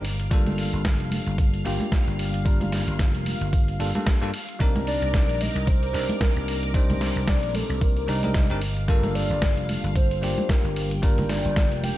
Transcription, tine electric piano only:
0.31 G3 A#3 D4 F4 A4
1.65 G3 A#3 D4 F4 G4
2.45 G3 A#3 D4 F4 A#4
3.79 G3 A#3 D4 F4 A4
3.95 G3 A#3 D4 F4 A4
4.21 G3 A#3 D4 F4 A4
4.59 G3 C4 D4 D#4 A#4
5.93 G3 C4 D4 D#4 A#4
6.74 G3 C4 D4 D#4 C5
8.08 G3 C4 D4 D#4 A#4
8.23 G3 C4 D4 D#4 A#4
8.50 G3 C4 D4 D#4 A#4
8.88 G3 A#3 D4 F4 A4
10.22 G3 A#3 D4 F4 G4
11.02 G3 A#3 D4 F4 A#4

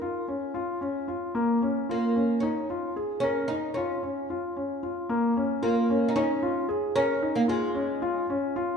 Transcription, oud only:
Already playing: A#4
1.91 A#3
2.40 C#4
3.20 C#4
3.48 D#4
3.74 C#4
5.63 A#3
6.08 D#4
6.16 C#4
6.96 C#4
7.36 A#3
7.49 G#3

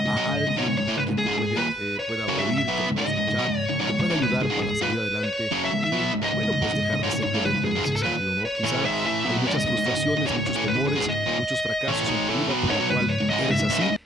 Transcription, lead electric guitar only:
Already playing: D#5
0.58 C#5
0.78 C#5
0.97 B4
1.18 G#4
1.39 G#4
1.58 B4
1.99 C#5
2.39 E5
2.58 E5
2.98 D#5
3.59 C#5
3.81 C#5
4.01 C#5
4.22 B4
4.43 G#4
4.63 G#4
4.83 B4
5.23 C#5
5.64 E5
5.84 E5
6.24 D#5
7.03 C#5
7.23 C#5
7.45 B4
7.65 G#4
7.85 G#4
7.96 A4
8.03 B4
8.45 C#5
8.85 E5
9.06 E5
9.47 D#5
10.26 C#5
10.46 C#5
10.68 B4
10.87 G#4
11.09 D#5
11.89 C#5
12.70 C#5
12.90 B4
13.09 C#5
13.30 D#5
13.51 E5
13.82 D#5
13.93 C#5

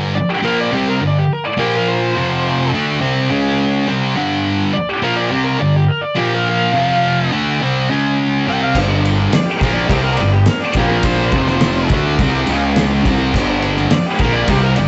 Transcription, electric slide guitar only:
0.15 D5
0.29 G4
0.45 A#4
0.60 D5
0.74 G4
0.88 A#4
1.07 D5
1.19 G4
1.33 A#4
1.45 D5
1.59 G4
1.77 A#4
1.88 C5
4.73 D5
4.89 G4
5.03 A#4
5.16 D5
5.29 G4
5.44 A#4
5.60 D5
5.76 G4
5.88 A#4
6.01 D5
6.16 G4
6.35 A#4
6.49 F5
8.50 G5
8.63 F5
9.34 D5
9.46 G4
9.57 A#4
9.74 D5
9.87 G4
10.04 A#4
10.17 D5
10.33 G4
10.48 A#4
10.60 D5
10.76 G4
10.88 A#4
11.04 C5
13.92 D5
14.06 G4
14.20 A#4
14.33 D5
14.48 G4
14.63 A#4
14.76 D5

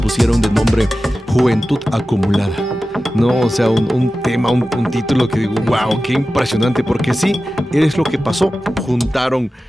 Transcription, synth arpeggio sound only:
0.09 G4
0.20 G3
0.33 F3
0.44 F3
0.57 D4
0.67 A3
0.80 G3
0.91 G4
1.04 G4
1.15 G3
1.28 F3
1.39 G4
1.52 G3
1.63 F3
1.76 G4
1.86 G3
1.99 F3
2.10 G4
2.23 G3
2.34 F3
2.47 G4
2.58 G3
2.71 F3
2.82 G4
2.95 G3
3.05 F3
3.18 G4
3.29 G3
3.42 F3
3.53 G4
3.66 G3
3.77 F3
3.90 G4
4.01 G3
4.14 F3
4.24 G4
4.37 G3
4.48 F3
4.61 G4
4.72 G3
4.85 F3
4.96 G4
5.09 G3
5.20 F3
5.33 G4
5.43 G3
5.56 F3
5.67 G4
5.80 G3
5.91 F3
6.04 G4
6.15 G3
6.28 F3
6.39 G4
6.52 G3
6.63 F3
6.76 G4
6.86 G3
6.99 F3
7.10 G4
7.23 G3
7.34 F3
7.47 G4
7.58 G3
7.71 F3
7.82 G4
7.95 G3
8.05 G3
8.18 D3
8.29 F3
8.42 G4
8.53 G3
8.66 G3
8.77 G3
8.90 F3
9.01 G4

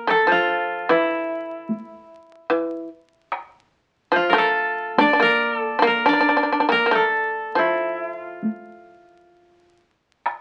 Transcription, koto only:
Already playing: A#4
0.10 A4
0.32 F4
0.90 E4
4.16 F4
4.30 A#4
4.38 A4
5.01 D5
5.22 A#4
5.56 A4
5.87 A#4
6.09 D5
6.72 A#4
6.95 A4
7.59 E4
8.11 F4

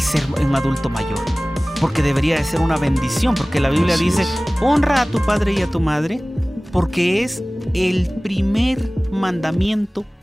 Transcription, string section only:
Already playing: G3 A3 C4
2.56 A#3 D4
5.76 A2 E3 G3 C4
8.96 A#2 F3 A3 D4

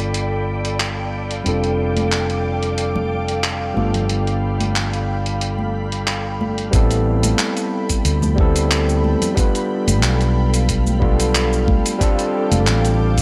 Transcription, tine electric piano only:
Already playing: G3 B3 D4 F4 A4
1.44 G3 C4 D4 F4
1.48 A4
3.74 G3 B3 D4 F4
3.79 A4
6.71 G3 B3 C4 E4
6.75 A4
8.36 G3 B3 C4 E4
8.41 A4
9.35 G3 B3 D4 F4
9.39 B4
10.99 G3 B3 D4 F4
11.04 A4
11.99 G3 C4 D4 F4
12.03 A4

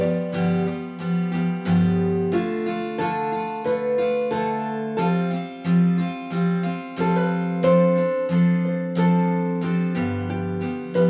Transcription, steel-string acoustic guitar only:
0.00 F3 G3 B3 G4
0.32 G2 D3 F3 G3 B3 G4
0.65 F3 G3 B3 G4
0.99 F3 G3 B3 G4
1.32 F3 G3 B3 G4
1.65 G2 D3 F3 G3 B3 G4
2.32 D3 A3 D4 F4
2.66 A3 D4 F4
2.98 D3 A3 D4 F4
3.32 D4 F4
3.36 A3
3.65 D3 A3 D4 F4
3.98 A3 D4 F4
4.31 D3 A3 D4 F4
4.97 F3 G3 C4 F4
5.31 G3 C4 F4
5.64 F3 G3 C4 F4
5.98 G3 C4 F4
6.30 F3 G3 C4 F4
6.63 G3 C4 F4
6.96 F3 G3 C4 F4
7.63 F3 C4 D4 A4
7.96 C4 D4 A4
8.29 F3 C4 D4 A4
8.95 F3 C4 D4 A4
9.61 F3 C4 D4 A4
9.95 G2 D3 F3 G3 B3 G4
10.61 F3 G3 B3 G4
10.94 F3 G3 B3 G4

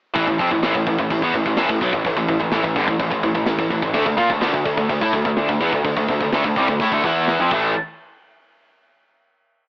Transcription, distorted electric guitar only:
0.15 A2 E3
0.28 A2 E3
0.40 F3 C4
0.52 A2 E3
0.64 A2 E3
0.76 A2 E3
0.87 A2 E3
0.99 A2 E3
1.11 A2 E3
1.23 E3 B3
1.35 A2 E3
1.46 A2 E3
1.58 A2 E3
1.69 A2 E3
1.82 B2 F#3
1.94 A2 E3
2.06 A2 E3
2.17 A2 E3
2.29 A2 E3
2.39 A2 E3
2.52 A2 E3
2.64 A2 E3
2.76 G2 D3
2.88 A2 E3
2.99 A2 E3
3.10 A2 E3
3.23 A2 E3
3.35 A2 E3
3.47 A2 E3
3.59 A2 E3
3.72 A2 E3
3.83 A2 E3
3.94 D3 A3
4.06 D3 A3
4.17 A#3 F4
4.29 D3 A3
4.41 D3 A3
4.53 D3 A3
4.66 D3 A3
4.78 D3 A3
4.90 D3 A3
5.02 A3 E4
5.14 D3 A3
5.26 D3 A3
5.36 D3 A3
5.49 D3 A3
5.61 E3 B3
5.74 D3 A3
5.85 D3 A3
5.97 D3 A3
6.10 D3 A3
6.22 D3 A3
6.33 D3 A3
6.45 D3 A3
6.57 C3 G3
6.68 D3 A3
6.81 A3 E4
6.93 D3 A3
7.05 E3 B3 E4
7.40 F3 C4
7.52 A2 E3 A3

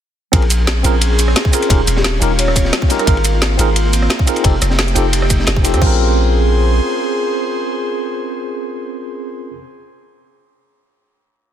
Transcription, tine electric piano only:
0.32 C4 C#4 F4 G#4 A#4
0.83 C4 C#4 F4 G#4 A#4
1.52 C4 C#4 F4 G#4 A#4
1.69 C#4 D#4 F4 G4 A#4
2.20 C#4 D#4 F4 G4 A#4
2.89 C#4 D#4 F4 G4 A#4
3.06 C4 D#4 F4 G#4 A#4
3.57 C4 D#4 F4 G#4 A#4
4.26 C4 D#4 F4 G#4 A#4
4.43 C4 D#4 F4 G4 A4
4.95 C4 D#4 F4 G4 A4
5.63 C4 D#4 F4 G4 A4
5.77 C4 C#4
5.82 F4 G#4
5.86 A#4

